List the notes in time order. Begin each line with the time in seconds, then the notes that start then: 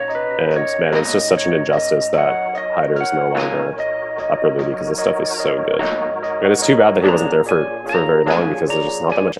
Already playing: A#2 C#4 D#4 F#4 C#5 A#5
0.08 C#5 D#5 A#5, closed hi-hat
0.15 B4
0.49 A#4 C#5 D#5, closed hi-hat
0.56 C#5
0.91 G#2 B2 F#3 A#3 D#4 A#4 C#5 D#5, snare, closed hi-hat
0.96 D#5
1.31 A#4 C#5 D#5, closed hi-hat
1.37 C#5
1.71 A#4 C#5 D#5, closed hi-hat
1.77 D#5
2.12 F#2 D#4 F#4 A#4 C#5 D#5, kick, closed hi-hat
2.17 A#4 C#5 F#5
2.53 A#4 C#5 D#5, closed hi-hat
2.58 D#5
2.93 A#4 C#5 F6, closed hi-hat
3.01 F#5
3.35 A#2 B2 F#3 A#3 D#4 A#4 C#5 F5 G#5, closed hi-hat
3.39 snare
3.76 A#4 C#5 D#5, closed hi-hat
4.18 A#4 C#5 D#5, kick, closed hi-hat
4.58 F#2 A#4 C#5 D#5, kick, closed hi-hat
4.97 A#4 C#5 D#5, closed hi-hat
5.38 A#4 C#5 D#5, closed hi-hat
5.79 G#2 B2 F#3 A#3 D#4 A#4 C#5 D#5, closed hi-hat
5.85 snare
6.22 A#4 C#5 D#5, closed hi-hat
6.44 F#5
6.61 A#4 C#5 D#5 A#5, kick, closed hi-hat
7.02 A#2 G#3 A#3 C#4 D4 F4 G#4 C#5 D5, kick, closed hi-hat
7.08 A#5
7.46 G#4 C#5 D5 G#5, closed hi-hat
7.84 G#4 C#5 F5, closed hi-hat
7.89 A#5, snare
8.25 F2 A#2 G#3 C#4 D4 G#4 C#5 F5, closed hi-hat
8.30 G#5, snare
8.67 G#4 C#5 D5 A#5, closed hi-hat
9.08 G#4 C#5 D5 G#5, kick, snare, closed hi-hat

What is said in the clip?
And man, it's just such an injustice that Haider is no longer at Berluti because this stuff is so good. And it's too bad that he wasn't there for for very long because there's just not that much